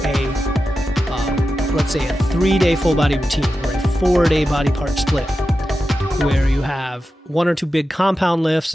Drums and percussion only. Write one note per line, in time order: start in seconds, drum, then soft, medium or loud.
0.04 percussion blips medium
0.15 kick loud
0.15 clap loud
0.15 closed hi-hat medium
0.25 closed hi-hat soft
0.25 percussion blips soft
0.35 open hi-hat loud
0.45 closed hi-hat soft
0.56 kick loud
0.56 closed hi-hat medium
0.56 percussion blips medium
0.66 closed hi-hat soft
0.76 open hi-hat loud
0.76 percussion blips soft
0.87 closed hi-hat soft
0.97 kick loud
0.97 clap loud
0.97 closed hi-hat medium
1.07 closed hi-hat soft
1.07 percussion blips medium
1.17 open hi-hat loud
1.28 closed hi-hat soft
1.28 percussion blips soft
1.38 kick loud
1.38 closed hi-hat medium
1.48 closed hi-hat soft
1.58 open hi-hat loud
1.58 percussion blips medium
1.69 closed hi-hat soft
1.79 kick loud
1.79 clap loud
1.79 closed hi-hat medium
1.79 percussion blips soft
1.89 closed hi-hat soft
2.00 clap soft
2.00 open hi-hat loud
2.10 closed hi-hat soft
2.10 percussion blips medium
2.20 kick loud
2.20 closed hi-hat medium
2.30 closed hi-hat soft
2.30 percussion blips soft
2.41 open hi-hat loud
2.51 closed hi-hat soft
2.61 kick loud
2.61 clap loud
2.61 closed hi-hat medium
2.61 percussion blips medium
2.71 closed hi-hat soft
2.82 open hi-hat loud
2.82 percussion blips soft
3.02 kick loud
3.02 closed hi-hat medium
3.13 closed hi-hat soft
3.13 percussion blips medium
3.23 open hi-hat loud
3.33 closed hi-hat soft
3.33 percussion blips soft
3.43 kick loud
3.43 clap loud
3.43 closed hi-hat medium
3.54 closed hi-hat soft
3.64 open hi-hat loud
3.64 percussion blips medium
3.74 closed hi-hat soft
3.84 kick loud
3.84 closed hi-hat medium
3.84 percussion blips soft
3.95 closed hi-hat soft
4.05 open hi-hat loud
4.15 closed hi-hat soft
4.15 percussion blips medium
4.26 kick loud
4.26 clap loud
4.26 closed hi-hat medium
4.36 closed hi-hat soft
4.36 percussion blips soft
4.46 open hi-hat loud
4.56 closed hi-hat soft
4.67 kick loud
4.67 closed hi-hat medium
4.67 percussion blips medium
4.77 closed hi-hat soft
4.87 open hi-hat loud
4.87 percussion blips soft
4.98 closed hi-hat soft
5.08 kick loud
5.08 clap loud
5.08 closed hi-hat medium
5.18 closed hi-hat soft
5.18 percussion blips medium
5.28 clap soft
5.28 open hi-hat loud
5.39 closed hi-hat soft
5.39 percussion blips soft
5.49 kick loud
5.49 closed hi-hat medium
5.59 closed hi-hat soft
5.69 open hi-hat loud
5.69 percussion blips medium
5.80 open hi-hat medium
5.90 kick loud
5.90 clap loud
5.90 closed hi-hat medium
5.90 percussion blips soft
6.00 closed hi-hat soft
6.11 open hi-hat loud
6.21 closed hi-hat soft
6.21 percussion blips medium
6.31 kick loud
6.31 floor tom loud
6.31 crash medium